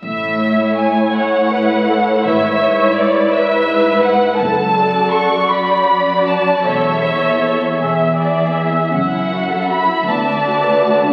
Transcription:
<<
  \new Staff \with { instrumentName = "Violin section" } { \time 6/8 \key a \major \tempo 4. = 54 e''4 gis''8 fis''4. | e''4 d''8 e''4 fis''8 | a''4 cis'''8 b''4 a''8 | e''4. r4. |
fis''4 b''8 a''4. | }
  \new Staff \with { instrumentName = "Viola section" } { \time 6/8 \key a \major r4. cis''8 b'8 a'8 | cis''4. b'4. | a'4. d''4. | cis''4. e''8 d''8 e''8 |
r4. d''4. | }
  \new Staff \with { instrumentName = "Violin section" } { \time 6/8 \key a \major << { r8 cis''4. cis''4 | b'8 b'4. b'4 | r8 d''4. d''4 | cis''8 cis''4 e''8 e''4 |
e''2. | } \\ { r8 e'4. e'4 | e'8 e'4. e'4 | r8 fis'4. fis'4 | a'8 a'4 gis'8 gis'4 |
cis'16 e'16 fis'16 a'16 fis'16 e'16 b16 d'16 fis'16 b'16 fis'16 d'16 | } >> }
  \new Staff \with { instrumentName = "Cello section" } { \clef bass \time 6/8 \key a \major a,4. a,4. | gis,4. gis,4. | fis,4. fis,4. | e,4. e,4. |
fis,4. d,4. | }
  \new Staff \with { instrumentName = "Double bass section" } { \clef bass \time 6/8 \key a \major a,,4 r2 | gis,,4 r2 | fis,,4 r2 | e,,4 r8 e,,4 r8 |
fis,,4 r8 d,4 r8 | }
>>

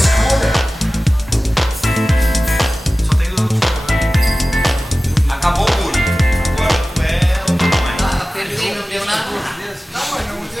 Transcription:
<<
  \new Staff \with { instrumentName = "Clean electric guitar" } { \time 4/4 \key a \minor \tempo 4 = 117 <a c' e' c''>8. <a c' e' b'>16 r2 r8 <a c' e' e''>8 | <a c' e' c''>8. <a c' e' b'>16 r2 r8 <a c' e' e''>8 | <a c' f' c''>8. <a c' f' a'>16 r2 r8 <a c' f' f''>8 | <a c' f' c''>8. <a c' f' a'>16 r4. r16 <a c' f' c''>4~ <a c' f' c''>16 | }
  \new Staff \with { instrumentName = "Analog synth bass" } { \clef bass \time 4/4 \key a \minor r16 a,,16 a,,16 a,,16 r8 a,,16 a,,16 r8 a,,16 a,,16 r8 a,,16 a,16 | r16 a,,16 a,,16 a,,16 r8 a,,16 a,,16 r8 a,16 a,16 r8 a,,16 a,,16 | r16 f,,16 f,,16 f,,16 r8 f,,16 f,,16 r8 f,,16 f,,16 r8 f,,16 f,16 | r16 f,,16 f,,16 f,,16 r8 f,,16 f,,16 r8 f,16 f,16 r8 f,,16 f,,16 | }
  \new DrumStaff \with { instrumentName = "Drums" } \drummode { \time 4/4 <cymc hh bd>16 hh16 hh16 hh16 <hc hh bd>16 hh16 hh16 hh16 <hh bd>16 hh16 hh16 hh16 <hc hh bd>16 hh16 hh16 hh16 | <hh bd>16 hh16 hh16 hh16 <hc hh bd>16 hh16 <hh bd>16 hh16 <hh bd>16 hh16 hh16 hh16 <hc hh bd>16 hh16 hh16 hh16 | <hh bd>16 hh16 hh16 hh16 <hc hh bd>16 hh16 hh16 hh16 <hh bd>16 hh16 hh16 hh16 <hc hh bd>16 hh16 hh16 hh16 | <hh bd>16 hh16 hh16 hh16 <hc hh bd>16 hh16 <hh bd>16 hh16 <hh bd>16 hh16 hh16 <hc hh>16 <hc hh bd>16 hh16 hh16 hh16 | }
>>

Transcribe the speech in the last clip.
opções. Só tem duas opções agora. Acabou o muro. Agora tu é ou tu não é.